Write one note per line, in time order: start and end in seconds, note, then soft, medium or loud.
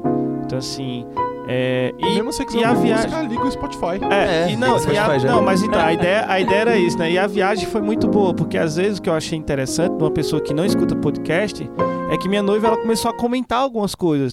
0.04 2.63 C#3 medium
0.04 2.67 B3 medium
0.04 2.70 D#4 medium
0.04 2.71 F4 medium
1.17 2.01 B4 medium
1.17 2.00 B5 medium
2.03 2.67 A#4 medium
2.03 2.72 A#5 medium
2.64 5.33 C#3 medium
2.64 5.35 B3 medium
2.64 3.38 G#5 medium
2.72 5.37 D#4 medium
2.72 3.33 G#4 medium
2.76 4.02 F4 medium
3.36 4.00 B4 medium
3.36 3.99 B5 medium
4.01 5.35 C#4 soft
4.01 5.36 F4 soft
4.01 4.66 G#4 medium
4.01 4.71 G#5 medium
4.68 5.12 A#4 medium
4.68 5.11 A#5 medium
5.13 5.35 G#4 medium
5.13 5.36 G#5 medium
5.29 7.94 G#2 medium
5.33 6.66 F#3 soft
5.33 6.69 A#3 soft
5.33 5.78 C5 medium
5.33 5.81 C6 medium
5.41 8.04 C4 medium
5.79 6.44 G#4 medium
5.79 6.43 G#5 loud
6.48 7.11 A#4 medium
6.48 7.10 A#5 medium
6.68 7.98 F#3 soft
6.68 8.02 G#3 soft
6.68 8.02 A#3 soft
7.13 7.47 G#4 soft
7.35 7.77 F#4 soft
7.57 7.92 F4 medium
7.80 8.14 D#4 medium
7.96 10.64 G#2 medium
7.96 10.66 F#3 soft
8.03 10.68 A#3 soft
8.03 9.80 C4 medium
9.68 9.88 D#4 soft
9.78 10.66 G#3 soft
9.78 10.68 C4 soft
9.85 10.07 F4 soft
10.01 10.32 F#4 soft
10.18 10.46 G#4 soft
10.34 10.54 A#4 medium
10.49 10.73 C5 medium
10.64 13.26 A#2 medium
10.64 11.76 F3 soft
10.64 13.26 G#3 soft
10.69 13.26 C#4 medium
11.77 13.26 F3 soft
11.77 13.26 C4 soft
11.77 12.63 C5 medium
11.77 12.69 C6 medium
12.65 13.26 A#4 medium
12.65 13.26 A#5 medium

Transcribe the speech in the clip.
Então, assim. É, E, e, mesmo se você quiser a ouvir viagem- música, liga o Spotify. é, É, e não, e a- não, mas então, a ideia, a ideia era isso, né? E a viagem foi muito boa, porque às vezes o que eu achei interessante de uma pessoa que não escuta podcast é que minha noiva ela começou a comentar algumas coisas.